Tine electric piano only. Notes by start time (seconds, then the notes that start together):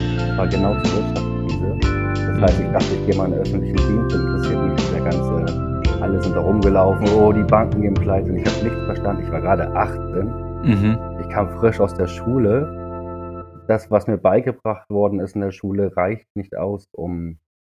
Already playing: A#2 A#3 D4 F4 A4
0.83 A#3 C4 F4
0.88 D4 A4
1.80 G2 D4 F4 G4
1.84 B4
2.77 D4 F4 G4 B4
3.74 C3 C4 F4 G4
3.78 C5
4.76 C3 C4 E4 G4 C5
5.82 E4 F4 A4
5.86 B4
5.93 C5
7.02 E4 F4 A4 D5
8.38 E4
8.44 F2 F4
8.49 A4
8.54 C5